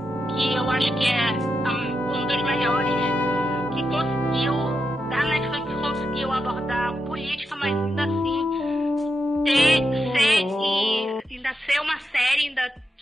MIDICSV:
0, 0, Header, 1, 6, 480
1, 0, Start_track
1, 0, Key_signature, 1, "major"
1, 0, Tempo, 633580
1, 1355, Time_signature, 3, 2, 24, 8
1, 3283, Tempo, 658617
1, 6163, Tempo, 636267
1, 8363, End_track
2, 0, Start_track
2, 0, Title_t, "Trumpet"
2, 0, Program_c, 0, 56
2, 0, Note_on_c, 0, 69, 76
2, 644, Note_on_c, 0, 74, 77
2, 655, Note_off_c, 0, 69, 0
2, 883, Note_on_c, 0, 72, 78
2, 894, Note_off_c, 0, 74, 0
2, 1350, Note_off_c, 0, 72, 0
2, 1355, Note_on_c, 0, 71, 106
2, 2770, Note_off_c, 0, 71, 0
2, 2800, Note_on_c, 0, 67, 83
2, 3518, Note_on_c, 0, 72, 67
2, 3529, Note_off_c, 0, 67, 0
2, 3748, Note_off_c, 0, 72, 0
2, 3753, Note_on_c, 0, 69, 69
2, 4230, Note_off_c, 0, 69, 0
2, 4246, Note_on_c, 0, 71, 75
2, 4720, Note_on_c, 0, 69, 53
2, 4731, Note_off_c, 0, 71, 0
2, 5203, Note_off_c, 0, 69, 0
2, 5688, Note_on_c, 0, 71, 56
2, 5854, Note_off_c, 0, 71, 0
2, 7126, Note_on_c, 0, 72, 62
2, 7293, Note_off_c, 0, 72, 0
2, 8363, End_track
3, 0, Start_track
3, 0, Title_t, "Flugelhorn"
3, 0, Program_c, 1, 56
3, 0, Note_on_c, 1, 60, 60
3, 843, Note_off_c, 1, 60, 0
3, 875, Note_on_c, 1, 60, 64
3, 1340, Note_off_c, 1, 60, 0
3, 1345, Note_on_c, 1, 59, 60
3, 2799, Note_on_c, 1, 64, 60
3, 2810, Note_off_c, 1, 59, 0
3, 3753, Note_off_c, 1, 64, 0
3, 3758, Note_on_c, 1, 64, 51
3, 4233, Note_off_c, 1, 64, 0
3, 4245, Note_on_c, 1, 62, 46
3, 4599, Note_off_c, 1, 62, 0
3, 4723, Note_on_c, 1, 62, 43
3, 5434, Note_off_c, 1, 62, 0
3, 5685, Note_on_c, 1, 67, 59
3, 5852, Note_off_c, 1, 67, 0
3, 7123, Note_on_c, 1, 69, 59
3, 7291, Note_off_c, 1, 69, 0
3, 8363, End_track
4, 0, Start_track
4, 0, Title_t, "French horn"
4, 0, Program_c, 2, 60
4, 0, Note_on_c, 2, 54, 56
4, 848, Note_off_c, 2, 54, 0
4, 883, Note_on_c, 2, 54, 64
4, 1347, Note_off_c, 2, 54, 0
4, 1360, Note_on_c, 2, 55, 62
4, 2806, Note_on_c, 2, 60, 58
4, 2817, Note_off_c, 2, 55, 0
4, 3292, Note_on_c, 2, 59, 52
4, 3303, Note_off_c, 2, 60, 0
4, 3756, Note_on_c, 2, 57, 54
4, 3767, Note_off_c, 2, 59, 0
4, 4230, Note_off_c, 2, 57, 0
4, 4234, Note_on_c, 2, 57, 46
4, 4712, Note_off_c, 2, 57, 0
4, 4720, Note_on_c, 2, 57, 45
4, 5432, Note_off_c, 2, 57, 0
4, 5922, Note_on_c, 2, 64, 84
4, 6403, Note_on_c, 2, 62, 73
4, 6414, Note_off_c, 2, 64, 0
4, 7128, Note_on_c, 2, 60, 85
4, 7140, Note_off_c, 2, 62, 0
4, 7490, Note_on_c, 2, 59, 72
4, 7501, Note_off_c, 2, 60, 0
4, 7606, Note_on_c, 2, 57, 86
4, 7617, Note_off_c, 2, 59, 0
4, 7737, Note_on_c, 2, 54, 77
4, 7748, Note_off_c, 2, 57, 0
4, 7842, Note_on_c, 2, 55, 89
4, 7853, Note_off_c, 2, 54, 0
4, 8084, Note_on_c, 2, 57, 75
4, 8095, Note_off_c, 2, 55, 0
4, 8363, Note_off_c, 2, 57, 0
4, 8363, End_track
5, 0, Start_track
5, 0, Title_t, "Trombone"
5, 0, Program_c, 3, 57
5, 0, Note_on_c, 3, 50, 56
5, 846, Note_off_c, 3, 50, 0
5, 887, Note_on_c, 3, 50, 50
5, 1349, Note_off_c, 3, 50, 0
5, 1364, Note_on_c, 3, 50, 61
5, 2775, Note_off_c, 3, 50, 0
5, 2806, Note_on_c, 3, 52, 55
5, 3740, Note_off_c, 3, 52, 0
5, 3764, Note_on_c, 3, 52, 48
5, 4248, Note_on_c, 3, 54, 43
5, 4259, Note_off_c, 3, 52, 0
5, 4723, Note_off_c, 3, 54, 0
5, 4728, Note_on_c, 3, 54, 51
5, 5436, Note_off_c, 3, 54, 0
5, 5685, Note_on_c, 3, 55, 50
5, 5852, Note_off_c, 3, 55, 0
5, 7130, Note_on_c, 3, 52, 58
5, 7296, Note_off_c, 3, 52, 0
5, 8363, End_track
6, 0, Start_track
6, 0, Title_t, "Tuba"
6, 0, Program_c, 4, 58
6, 0, Note_on_c, 4, 33, 58
6, 1321, Note_off_c, 4, 33, 0
6, 1355, Note_on_c, 4, 35, 63
6, 2792, Note_on_c, 4, 36, 63
6, 2803, Note_off_c, 4, 35, 0
6, 3746, Note_off_c, 4, 36, 0
6, 3750, Note_on_c, 4, 36, 53
6, 4111, Note_off_c, 4, 36, 0
6, 4235, Note_on_c, 4, 38, 51
6, 5422, Note_off_c, 4, 38, 0
6, 5687, Note_on_c, 4, 43, 68
6, 6083, Note_off_c, 4, 43, 0
6, 7123, Note_on_c, 4, 36, 71
6, 7523, Note_off_c, 4, 36, 0
6, 8363, End_track
0, 0, End_of_file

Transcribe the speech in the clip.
que eu acho que é um, dos melhores que conseguiu, da Netflix conseguiu abordar política, mas ainda assim ter, ser, e ainda ser uma série, ainda